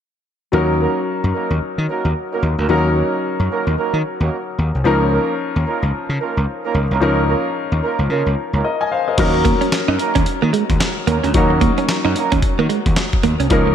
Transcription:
0.52 slap bass D#2, grand piano F#3 C#4 D#4 A#4, horn section A#3 C#4 D#4 F#4 A#4
0.80 horn section A#3 C#4 D#4 F#4 A#4
1.24 slap bass F#2
1.34 horn section A#3 C#4 D#4 F#4 A#4
1.50 slap bass D#2
1.61 muted slap bass stroke
1.78 slap bass D#3
1.88 horn section A#3 C#4 D#4 F#4 A#4
2.05 slap bass D#2
2.32 horn section A#3 C#4 D#4 F#4 A#4
2.42 slap bass D#2
2.58 slap bass D2, horn section A#3 C#4 D#4 F#4 A#4
2.68 slap bass D#2, grand piano F#3 C#4 D#4 A#4, horn section A#3 C#4 D#4 F#4 A#4
2.96 horn section A#3 C#4 D#4 F#4 A#4
3.40 slap bass F#2
3.50 horn section A#3 C#4 D#4 F#4 A#4
3.67 slap bass D#2
3.77 horn section A#3 C#4 D#4 F#4 A#4
3.93 slap bass D#3
4.20 slap bass D#2, horn section A#3 C#4 D#4 F#4 A#4
4.58 slap bass D#2
4.75 slap bass C2
4.84 slap bass C#2, grand piano F3 C#4 D#4 A#4, horn section A#3 C#4 D#4 F4 A#4
5.12 horn section A#3 C#4 D#4 F4 A#4
5.56 slap bass D#2
5.66 horn section A#3 C#4 D#4 F4 A#4
5.82 slap bass C#2
5.93 muted slap bass stroke
6.09 slap bass C#3
6.20 horn section A#3 C#4 D#4 F4 A#4
6.37 slap bass C#2
6.64 horn section A#3 C#4 D#4 F4 A#4
6.74 slap bass C#2
6.91 slap bass C2, horn section A#3 C#4 D#4 F4 A#4
7.00 slap bass C#2, grand piano F3 C#4 D#4 A#4, horn section A#3 C#4 D#4 F4 A#4
7.29 horn section A#3 C#4 D#4 F4 A#4
7.72 slap bass D#2
7.83 horn section A#3 C#4 D#4 F4 A#4
7.99 slap bass C#2
8.10 slap bass C#3, horn section A#3 C#4 D#4 F4 A#4
8.26 slap bass C#2
8.53 slap bass C#2, horn section A#3 C#4 D#4 F4 A#4
8.64 grand piano A#4 D#5
8.81 grand piano D#5 G#5
8.92 grand piano C5 F5
9.08 grand piano A#4 D#5
9.17 slap bass D#2, grand piano F#3 C#4 D#4 A#4, horn section A#3 C#4 D#4 F#4 A#4, kick, closed hi-hat, crash
9.34 muted clean electric guitar stroke
9.45 clean electric guitar A#3, kick, closed hi-hat
9.61 clean electric guitar C#4, closed hi-hat
9.72 snare, clap, closed hi-hat
9.88 slap bass F#2, clean electric guitar D#4
9.99 horn section A#3 C#4 D#4 F#4 A#4, muted clean electric guitar stroke, closed hi-hat
10.15 slap bass D#2, clean electric guitar C#4, kick, closed hi-hat
10.26 muted slap bass stroke, muted clean electric guitar stroke, closed hi-hat
10.42 slap bass D#3, clean electric guitar A#3
10.53 clean electric guitar G#3, closed hi-hat
10.69 slap bass D#2, kick, closed hi-hat
10.80 muted clean electric guitar stroke, snare, clap, closed hi-hat
11.07 slap bass D#2, clean electric guitar A#3, horn section A#3 C#4 D#4 F#4 A#4, closed hi-hat
11.24 slap bass D2, clean electric guitar C#4, closed hi-hat
11.34 slap bass D#2, grand piano F#3 C#4 D#4 F#4, horn section A#3 C#4 D#4 F#4 A#4, kick, closed hi-hat
11.50 muted clean electric guitar stroke
11.61 clean electric guitar A#3, kick, closed hi-hat
11.78 clean electric guitar C#4, closed hi-hat
11.89 snare, clap, closed hi-hat
12.05 slap bass F#2, clean electric guitar D#4
12.16 horn section A#3 C#4 D#4 F#4 A#4, muted clean electric guitar stroke, closed hi-hat
12.32 slap bass D#2, clean electric guitar C#4, kick, closed hi-hat
12.42 muted slap bass stroke, muted clean electric guitar stroke, kick, closed hi-hat
12.59 slap bass D#3, clean electric guitar A#3
12.69 clean electric guitar G#3, closed hi-hat
12.86 slap bass D#2, kick, closed hi-hat
12.96 muted clean electric guitar stroke, snare, clap, closed hi-hat
13.13 kick
13.23 slap bass D#2, clean electric guitar A#3, closed hi-hat
13.40 slap bass C2, clean electric guitar C#4, closed hi-hat
13.50 slap bass C#2, grand piano F3 C#4 D#4 A#4, horn section A#3 C#4 D#4 F4 A#4, kick, closed hi-hat
13.67 muted clean electric guitar stroke

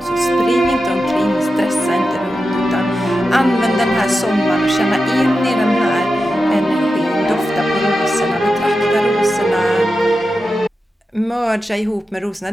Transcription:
0.00 double bass section C2, cello section C3, violin section F4 C5
1.08 viola section G3, violin section D#4
1.80 violin section F4
2.00 violin section D#4
2.16 double bass section B1, cello section B2, violin section D4 D5
3.06 violin section F4
3.22 violin section G4 B4
3.59 violin section C5
3.92 violin section D5
4.25 double bass section C2, cello section C3, viola section D#4, violin section G4 D#5
4.60 violin section F5
4.95 violin section D#5
5.27 viola section C4, violin section F4 D5
5.62 viola section A#3
5.96 viola section G#3
6.31 double bass section D#2, cello section D#2, viola section G3, violin section D#4 C5
6.66 viola section C4, violin section C5
6.99 viola section A#3, violin section G5
7.34 violin section G4 D#5
8.36 double bass section F1, cello section F2, viola section G#3, violin section G#4 C5
9.38 double bass section G#1, cello section G#2, viola section F3, violin section A#4 F5
10.41 double bass section F#1, cello section F#2, viola section A3, violin section A4 D#5

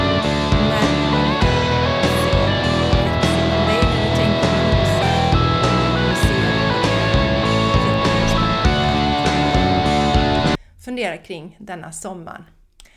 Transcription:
Already playing: picked electric bass F#2, distorted electric guitar D3 A3 D4, lead electric guitar D5
0.20 distorted electric guitar D3 A3 D4, open hi-hat
0.25 picked electric bass D2, distorted electric guitar A3
0.52 picked electric bass D2, distorted electric guitar D3 A3 D4, kick
0.81 picked electric bass D2, distorted electric guitar D3 A3 D4, snare, open hi-hat
1.12 distorted electric guitar D3 A3 D4, lead electric guitar B4
1.26 lead electric guitar C#5
1.41 picked electric bass E1, distorted electric guitar E2 B2 E3, lead electric guitar B4, kick, crash
1.72 distorted electric guitar E2 B2 E3
1.86 lead electric guitar C#5
2.02 picked electric bass E1, distorted electric guitar E2 B2 E3, snare, open hi-hat
2.32 picked electric bass G1, distorted electric guitar E2 B2 E3, kick
2.47 lead electric guitar D5
2.62 picked electric bass E1, distorted electric guitar E2 B2 E3, open hi-hat
2.92 picked electric bass E1, distorted electric guitar E2 B2 E3, kick
3.07 lead electric guitar E5
3.22 picked electric bass E1, distorted electric guitar E2 B2 E3, snare, open hi-hat
3.39 snare
3.53 distorted electric guitar E2 B2 E3
3.67 lead electric guitar E5
3.82 picked electric bass E1, distorted electric guitar E2 B2 E3, kick, open hi-hat
4.13 distorted electric guitar E2 B2 E3
4.42 picked electric bass E1, distorted electric guitar E2 B2 E3, snare, open hi-hat
4.72 picked electric bass G1, distorted electric guitar E2 B2 E3, kick
5.02 picked electric bass E1, distorted electric guitar E2 B2 E3, lead electric guitar G5, open hi-hat
5.32 picked electric bass E1, distorted electric guitar E2 B2 E3, lead electric guitar E5, kick
5.61 picked electric bass B1, distorted electric guitar E2 B2 E3, snare, open hi-hat
5.80 snare
5.91 distorted electric guitar E2 B2 E3
5.96 lead electric guitar B4
6.11 lead electric guitar C#5
6.22 picked electric bass A1, distorted electric guitar A2 E3 A3, kick, open hi-hat
6.52 distorted electric guitar A2 E3 A3
6.71 lead electric guitar B4
6.82 picked electric bass A1, distorted electric guitar A2 E3 A3, lead electric guitar C#5, snare, open hi-hat
7.13 picked electric bass C#2, distorted electric guitar A2 E3 A3, kick
7.43 picked electric bass A1, distorted electric guitar A2 E3 A3, lead electric guitar C#5, open hi-hat
7.74 picked electric bass A1, distorted electric guitar A2 E3 A3, kick
8.03 picked electric bass A1, distorted electric guitar A2 E3 A3, lead electric guitar C#5, snare, open hi-hat
8.34 distorted electric guitar A2 E3 A3, lead electric guitar E5
8.65 picked electric bass D2, distorted electric guitar D3 A3 D4, lead electric guitar F#5, kick, open hi-hat
8.94 distorted electric guitar D3 A3 D4
9.24 picked electric bass D2, distorted electric guitar D3 A3 D4, snare, open hi-hat
9.53 picked electric bass F#2, distorted electric guitar D3 A3 D4, kick
9.83 picked electric bass D2, distorted electric guitar D3 A3 D4, open hi-hat
10.14 picked electric bass D2, distorted electric guitar D3 A3 D4, kick
10.44 picked electric bass D#2, distorted electric guitar D3 A3 D4, snare

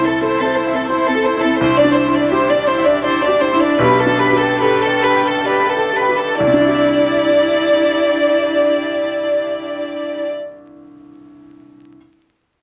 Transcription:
Already playing: grand piano C2 C4, string section E4 A4 E5
0.00 grand piano E4
0.06 viola C4, violin section A4
0.21 viola E4, grand piano A4, violin section C5
0.39 viola C4, violin section A4
0.45 grand piano C5
0.55 viola E4, violin section C5
0.67 grand piano E5
0.73 viola C4, violin section A4
0.88 viola E4, violin section C5, grand piano C5
1.06 viola C4, violin section A4
1.15 grand piano A4
1.24 viola E4, violin section C5
1.37 grand piano E4, violin section A4
1.44 viola C4
1.58 grand piano C2, string section D4 G4, violin section C5
1.62 viola E4
1.76 viola D4, violin section D5
1.84 grand piano D4
1.92 viola E4, violin section C5
2.07 grand piano E4
2.13 viola D4, violin section D5
2.31 viola E4, grand piano G4, violin section C5
2.48 viola D4, violin section D5
2.54 grand piano D5
2.66 viola E4, violin section C5
2.78 grand piano E5
2.85 viola D4, violin section D5
3.03 viola E4, violin section C5, grand piano D5
3.22 viola D4, violin section D5
3.28 grand piano G4
3.40 viola E4, violin section C5
3.53 grand piano E4
3.59 viola D4, violin section D5
3.78 grand piano B1, viola G4, string section A4 G5, violin section B4
3.98 violin section A4, viola B4
4.06 grand piano D4
4.18 viola G4, violin section B4
4.33 grand piano G4
4.38 violin section A4, viola B4
4.60 viola G4, grand piano A4, violin section B4
4.81 violin section A4, viola B4
4.87 grand piano D5
5.02 viola G4, violin section B4
5.16 grand piano G5
5.22 violin section A4, viola B4
5.45 viola G4, violin section B4, grand piano D5
5.67 violin section A4, viola B4
5.77 grand piano A4
5.91 viola G4, violin section B4
6.09 grand piano G4
6.15 violin section A4, viola B4
6.39 grand piano C2, string section D4 G4 E5, viola E4, violin section D5
6.47 grand piano C3
6.54 grand piano D4
6.61 grand piano E4
6.68 grand piano G4
6.74 grand piano E5

